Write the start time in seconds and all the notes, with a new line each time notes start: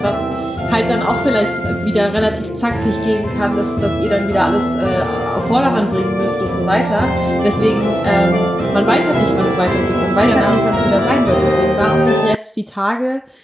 0.03 C2 E3 C4 E5 E6, concert bass drum, snare
0.30 G3 C4 G4, snare
0.57 F2 F3 A3 F5 F6, concert bass drum, snare
0.83 A3 C4 F4
1.10 C2, concert bass drum, snare
1.37 A3 C4 F4
1.64 F2, concert bass drum, snare
1.91 A3 C4 F4
2.17 C2, concert bass drum, snare
2.44 A3 C4 F4
2.70 A2 C4 A4 A5, concert bass drum, snare, crash
2.97 A3 C4 E4
3.24 E2 C3 E4 C5 C6, concert bass drum, snare
3.51 D3 A3 C4 E4 D5 D6
3.77 A2 E3 E5 E6, concert bass drum, snare
4.04 F3 A3 C4 E4 F5 F6, snare
4.18 snare
4.31 E2 E3 D4 E5 E6, concert bass drum, snare
4.57 A3 C4 E4, snare
4.84 A#2 D3 A#3 D5 D6, concert bass drum, snare, crash
5.11 F3 A#3 D4
5.38 F2 C3 C5 C6, concert bass drum, snare
5.65 A#2 F3 A#3 D4 A#4 A#5
5.91 A#2 D3 F4 D5 D6, concert bass drum, snare
6.18 F3 A#3 D4, snare
6.32 snare
6.45 F2 E4, concert bass drum, snare
6.71 A#2 F3 A#3 D4 A#4 A#5, snare
6.97 F2 C3 C4 C5 C6, concert bass drum, snare, crash
7.25 A3 C4 F4
7.38 D3 D5 D6
7.52 C2 A#3, concert bass drum, snare
7.78 E3 A3 C4 F4 E5 E6
8.04 F2 F3 F5 F6, concert bass drum, snare
8.32 D3 A3 C4 F4 D5 D6, snare
8.46 snare
8.59 C2 E3 C4 E5 E6, concert bass drum, snare
8.85 F3 A3 C4 F4 F5 F6, snare
9.12 C2 E3 E4 E5 E6, concert bass drum, snare, crash
9.39 D3 A#3 C4 G4 D5 D6
9.65 G1 C3 C5 C6, concert bass drum, snare
9.92 E3 A#3 C4 G4 E5 E6
10.19 C2 D3 D5 D6, concert bass drum, snare
10.46 C3 A#3 C4 G4 C5 C6
10.72 G1 A#2 A#4 A#5, concert bass drum, snare
10.99 D3 A#3 C4 G4 D5 D6
11.26 D#2 D#3 C4 D#5 D#6, concert bass drum, snare, crash
11.53 G3 C4 G4
11.80 D#2 G3 D#4 G5 G6, concert bass drum, snare
12.06 G3 A3 C4 G4 A5 A6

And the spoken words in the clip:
was halt dann auch vielleicht wieder relativ zackig gehen kann, dass, dass ihr dann wieder alles äh, auf Vordermann bringen müsst und so weiter. Deswegen, ähm, man weiß halt nicht, wann es weitergeht. Man weiß Genau. halt nicht, wann es wieder sein wird. Deswegen, warum nicht jetzt die Tage,